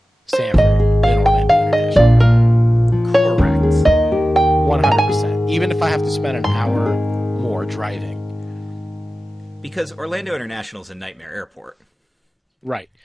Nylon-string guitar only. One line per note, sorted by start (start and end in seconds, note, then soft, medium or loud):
0.56 1.94 G#2 medium
0.80 1.94 G#4 medium
1.49 1.97 D#3 soft
1.96 3.38 A#2 medium
1.96 2.91 F3 soft
1.96 3.36 A#3 soft
1.96 3.36 D4 soft
1.96 2.21 F4 soft
2.22 3.39 F4 medium
2.92 3.36 F3 medium
3.38 3.85 D#3 medium
3.38 3.86 G#3 soft
3.38 3.83 C#4 soft
3.38 3.62 G#4 medium
3.63 3.83 G#4 medium
3.87 5.89 D#3 medium
4.12 4.82 G4 soft
4.83 6.41 G#2 medium
5.09 6.42 G#4 medium
5.90 6.54 D#3 soft
6.45 10.32 G#2 soft
6.56 10.42 D#3 soft
6.66 10.52 C4 soft
6.75 10.62 D#4 soft
6.86 10.72 G#4 soft